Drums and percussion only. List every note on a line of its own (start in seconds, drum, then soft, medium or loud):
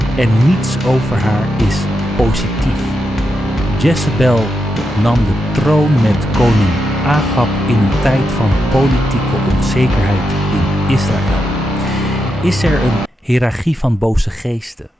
0.01 kick loud
0.01 ride medium
0.41 ride medium
0.81 ride medium
1.20 ride medium
1.60 kick loud
1.60 snare loud
1.60 ride medium
1.99 ride medium
2.19 kick loud
2.39 ride medium
2.59 kick loud
2.79 ride medium
3.18 kick loud
3.18 ride loud
3.58 kick loud
3.58 ride medium
3.97 ride loud
4.37 ride medium
4.76 snare loud
4.76 ride loud
5.15 kick loud
5.15 ride medium
5.55 ride loud
5.96 snare medium
6.14 floor tom medium
6.34 kick loud
6.34 crash loud
6.34 crash medium
7.14 crash medium
7.92 kick loud
7.92 snare loud
7.92 crash medium
8.52 kick loud
8.71 crash medium
8.91 kick loud
9.50 kick loud
9.50 crash medium
9.90 kick loud
10.30 crash medium
11.07 snare loud
11.07 crash medium
11.28 kick loud
11.87 crash medium
12.66 kick loud
12.66 crash medium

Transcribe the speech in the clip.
En niets over haar is positief. Jezebel nam de troon met koning Agab in een tijd van politieke onzekerheid in Israël. Is er een hiërarchie van boze geesten?